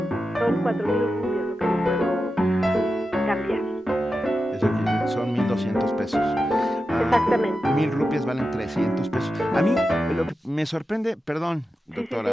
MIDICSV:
0, 0, Header, 1, 2, 480
1, 0, Start_track
1, 0, Key_signature, 2, "major"
1, 0, Tempo, 376176
1, 1088, Time_signature, 4, 2, 24, 8
1, 13134, End_track
2, 0, Start_track
2, 0, Title_t, "Upright piano"
2, 0, Program_c, 0, 0
2, 0, Note_on_c, 0, 73, 72
2, 141, Note_on_c, 0, 33, 68
2, 397, Note_off_c, 0, 73, 0
2, 450, Note_on_c, 0, 74, 82
2, 549, Note_off_c, 0, 33, 0
2, 598, Note_on_c, 0, 52, 42
2, 602, Note_on_c, 0, 54, 43
2, 605, Note_on_c, 0, 62, 49
2, 612, Note_on_c, 0, 61, 45
2, 927, Note_off_c, 0, 52, 0
2, 929, Note_off_c, 0, 54, 0
2, 931, Note_off_c, 0, 62, 0
2, 934, Note_off_c, 0, 61, 0
2, 1050, Note_off_c, 0, 74, 0
2, 1083, Note_on_c, 0, 44, 68
2, 1084, Note_on_c, 0, 56, 69
2, 1129, Note_on_c, 0, 71, 70
2, 1407, Note_off_c, 0, 71, 0
2, 1499, Note_off_c, 0, 44, 0
2, 1500, Note_off_c, 0, 56, 0
2, 1567, Note_on_c, 0, 56, 54
2, 1569, Note_on_c, 0, 59, 46
2, 1572, Note_on_c, 0, 66, 59
2, 1891, Note_off_c, 0, 56, 0
2, 1892, Note_off_c, 0, 59, 0
2, 1894, Note_off_c, 0, 66, 0
2, 2052, Note_on_c, 0, 37, 66
2, 2055, Note_on_c, 0, 53, 66
2, 2078, Note_on_c, 0, 69, 66
2, 2361, Note_off_c, 0, 69, 0
2, 2370, Note_on_c, 0, 71, 80
2, 2464, Note_off_c, 0, 37, 0
2, 2466, Note_off_c, 0, 53, 0
2, 2530, Note_off_c, 0, 71, 0
2, 2535, Note_on_c, 0, 57, 45
2, 2540, Note_on_c, 0, 59, 39
2, 2543, Note_on_c, 0, 61, 41
2, 2546, Note_on_c, 0, 65, 55
2, 2562, Note_on_c, 0, 73, 66
2, 2855, Note_off_c, 0, 57, 0
2, 2857, Note_off_c, 0, 59, 0
2, 2859, Note_off_c, 0, 61, 0
2, 2860, Note_off_c, 0, 65, 0
2, 3027, Note_on_c, 0, 42, 72
2, 3027, Note_on_c, 0, 54, 67
2, 3280, Note_off_c, 0, 73, 0
2, 3353, Note_on_c, 0, 76, 95
2, 3432, Note_off_c, 0, 42, 0
2, 3432, Note_off_c, 0, 54, 0
2, 3504, Note_on_c, 0, 57, 58
2, 3507, Note_on_c, 0, 64, 48
2, 3516, Note_on_c, 0, 66, 59
2, 3819, Note_off_c, 0, 57, 0
2, 3821, Note_off_c, 0, 64, 0
2, 3826, Note_off_c, 0, 66, 0
2, 3942, Note_off_c, 0, 76, 0
2, 3988, Note_on_c, 0, 37, 69
2, 3996, Note_on_c, 0, 73, 71
2, 4279, Note_off_c, 0, 73, 0
2, 4392, Note_off_c, 0, 37, 0
2, 4457, Note_on_c, 0, 57, 46
2, 4461, Note_on_c, 0, 64, 41
2, 4468, Note_on_c, 0, 66, 47
2, 4776, Note_off_c, 0, 57, 0
2, 4778, Note_off_c, 0, 64, 0
2, 4782, Note_off_c, 0, 66, 0
2, 4933, Note_on_c, 0, 38, 72
2, 4966, Note_on_c, 0, 72, 65
2, 5245, Note_off_c, 0, 72, 0
2, 5255, Note_on_c, 0, 74, 76
2, 5345, Note_off_c, 0, 38, 0
2, 5404, Note_on_c, 0, 60, 52
2, 5405, Note_on_c, 0, 62, 47
2, 5411, Note_on_c, 0, 66, 59
2, 5413, Note_off_c, 0, 74, 0
2, 5431, Note_on_c, 0, 76, 68
2, 5730, Note_off_c, 0, 60, 0
2, 5730, Note_off_c, 0, 62, 0
2, 5733, Note_off_c, 0, 66, 0
2, 5896, Note_on_c, 0, 45, 60
2, 5901, Note_on_c, 0, 33, 62
2, 6155, Note_off_c, 0, 76, 0
2, 6207, Note_on_c, 0, 78, 82
2, 6306, Note_off_c, 0, 45, 0
2, 6309, Note_off_c, 0, 33, 0
2, 6388, Note_on_c, 0, 60, 44
2, 6390, Note_on_c, 0, 62, 45
2, 6393, Note_on_c, 0, 66, 48
2, 6702, Note_off_c, 0, 60, 0
2, 6703, Note_off_c, 0, 62, 0
2, 6705, Note_off_c, 0, 66, 0
2, 6809, Note_off_c, 0, 78, 0
2, 6859, Note_on_c, 0, 43, 68
2, 6861, Note_on_c, 0, 55, 68
2, 6873, Note_on_c, 0, 74, 61
2, 7158, Note_off_c, 0, 74, 0
2, 7268, Note_off_c, 0, 43, 0
2, 7269, Note_off_c, 0, 55, 0
2, 7330, Note_on_c, 0, 57, 52
2, 7337, Note_on_c, 0, 58, 44
2, 7338, Note_on_c, 0, 60, 53
2, 7342, Note_on_c, 0, 65, 50
2, 7345, Note_on_c, 0, 67, 59
2, 7653, Note_off_c, 0, 57, 0
2, 7657, Note_off_c, 0, 58, 0
2, 7657, Note_off_c, 0, 60, 0
2, 7660, Note_off_c, 0, 65, 0
2, 7661, Note_off_c, 0, 67, 0
2, 7819, Note_on_c, 0, 38, 65
2, 7822, Note_on_c, 0, 50, 70
2, 7835, Note_on_c, 0, 77, 82
2, 8120, Note_off_c, 0, 77, 0
2, 8126, Note_on_c, 0, 79, 85
2, 8229, Note_off_c, 0, 38, 0
2, 8230, Note_off_c, 0, 50, 0
2, 8290, Note_off_c, 0, 79, 0
2, 8300, Note_on_c, 0, 57, 48
2, 8300, Note_on_c, 0, 60, 42
2, 8303, Note_on_c, 0, 58, 41
2, 8304, Note_on_c, 0, 67, 48
2, 8307, Note_on_c, 0, 65, 46
2, 8308, Note_on_c, 0, 81, 73
2, 8618, Note_off_c, 0, 57, 0
2, 8619, Note_off_c, 0, 60, 0
2, 8620, Note_off_c, 0, 58, 0
2, 8621, Note_off_c, 0, 67, 0
2, 8622, Note_off_c, 0, 65, 0
2, 8789, Note_on_c, 0, 40, 69
2, 8789, Note_on_c, 0, 52, 68
2, 9035, Note_off_c, 0, 81, 0
2, 9090, Note_on_c, 0, 83, 109
2, 9194, Note_off_c, 0, 40, 0
2, 9194, Note_off_c, 0, 52, 0
2, 9268, Note_on_c, 0, 55, 53
2, 9270, Note_on_c, 0, 62, 49
2, 9271, Note_on_c, 0, 57, 49
2, 9272, Note_on_c, 0, 64, 47
2, 9281, Note_on_c, 0, 66, 57
2, 9583, Note_off_c, 0, 55, 0
2, 9584, Note_off_c, 0, 57, 0
2, 9584, Note_off_c, 0, 62, 0
2, 9585, Note_off_c, 0, 64, 0
2, 9589, Note_off_c, 0, 66, 0
2, 9691, Note_off_c, 0, 83, 0
2, 9742, Note_on_c, 0, 33, 64
2, 9743, Note_on_c, 0, 49, 70
2, 9760, Note_on_c, 0, 79, 87
2, 9935, Note_off_c, 0, 79, 0
2, 10151, Note_off_c, 0, 33, 0
2, 10151, Note_off_c, 0, 49, 0
2, 10208, Note_on_c, 0, 58, 45
2, 10213, Note_on_c, 0, 57, 47
2, 10214, Note_on_c, 0, 61, 45
2, 10221, Note_on_c, 0, 67, 53
2, 10533, Note_off_c, 0, 58, 0
2, 10536, Note_off_c, 0, 57, 0
2, 10536, Note_off_c, 0, 61, 0
2, 10540, Note_off_c, 0, 67, 0
2, 10710, Note_on_c, 0, 38, 68
2, 11115, Note_off_c, 0, 38, 0
2, 11176, Note_on_c, 0, 54, 56
2, 11177, Note_on_c, 0, 61, 51
2, 11182, Note_on_c, 0, 64, 57
2, 11184, Note_on_c, 0, 62, 51
2, 11497, Note_off_c, 0, 54, 0
2, 11498, Note_off_c, 0, 61, 0
2, 11500, Note_off_c, 0, 64, 0
2, 11501, Note_off_c, 0, 62, 0
2, 11651, Note_on_c, 0, 33, 67
2, 11989, Note_on_c, 0, 69, 78
2, 12065, Note_off_c, 0, 33, 0
2, 12141, Note_on_c, 0, 54, 46
2, 12142, Note_off_c, 0, 69, 0
2, 12144, Note_on_c, 0, 61, 47
2, 12149, Note_on_c, 0, 64, 52
2, 12152, Note_on_c, 0, 62, 48
2, 12176, Note_on_c, 0, 73, 75
2, 12451, Note_off_c, 0, 73, 0
2, 12460, Note_off_c, 0, 54, 0
2, 12461, Note_off_c, 0, 61, 0
2, 12461, Note_on_c, 0, 76, 99
2, 12464, Note_off_c, 0, 64, 0
2, 12465, Note_off_c, 0, 62, 0
2, 12618, Note_off_c, 0, 76, 0
2, 12626, Note_on_c, 0, 40, 77
2, 12639, Note_on_c, 0, 74, 86
2, 12814, Note_off_c, 0, 74, 0
2, 13033, Note_off_c, 0, 40, 0
2, 13134, End_track
0, 0, End_of_file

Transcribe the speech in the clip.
Son cuatro mil rupias lo que yo puedo cambiar. Eso que son 1.200 pesos. Ah, Exactamente. Mil rupias valen 300 pesos. A mí lo que me sorprende, perdón, doctora, sí, sí, sí.